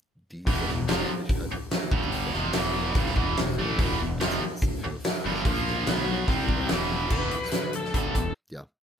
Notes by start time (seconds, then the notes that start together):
0.47 E1 E2 B2 E3, kick, open hi-hat
0.68 E1 E2 B2, snare
0.88 F1 F2 C3 F3, snare, open hi-hat
1.09 muted fingered electric bass stroke, muted distorted electric guitar stroke
1.29 kick, open hi-hat
1.51 muted fingered electric bass stroke, muted distorted electric guitar stroke
1.71 snare, open hi-hat
1.92 G1 G2 D3 G3, kick
2.12 open hi-hat
2.33 F1 F2 C3 F3, snare
2.53 E1 E2 B2 E3, snare, open hi-hat
2.95 G1 G2 D3 G3, kick, open hi-hat
3.06 snare
3.16 E1 E2 B2 E3, kick
3.37 E1 E2 B2, snare, open hi-hat
3.58 A1 A2 E3 A3
3.79 E1 E2 B2 E3, kick, open hi-hat
4.00 E1 E2 B2
4.20 F1 F2 C3 F3, snare, open hi-hat
4.42 muted distorted electric guitar stroke, muted fingered electric bass stroke
4.62 kick, open hi-hat
4.84 muted distorted electric guitar stroke, muted fingered electric bass stroke
5.04 snare, open hi-hat
5.24 G1 G2 D3 G3
5.45 A#1 A#2 F3 A#3, kick, open hi-hat
5.67 snare
5.86 B1 B2 F#3 B3, snare, open hi-hat
6.28 C2 C3 G3 C4, kick, open hi-hat
6.49 kick
6.68 E1 E2 B2 E3, snare, open hi-hat
7.10 E1 E2 B2 E3 B4, kick, crash
7.31 muted distorted electric guitar stroke, muted fingered electric bass stroke, closed hi-hat
7.42 snare
7.51 snare, closed hi-hat
7.73 A4, closed hi-hat
7.84 snare
7.94 G1 G2 D3 G3 A4, kick, closed hi-hat
8.15 E1 E2 B2, kick, closed hi-hat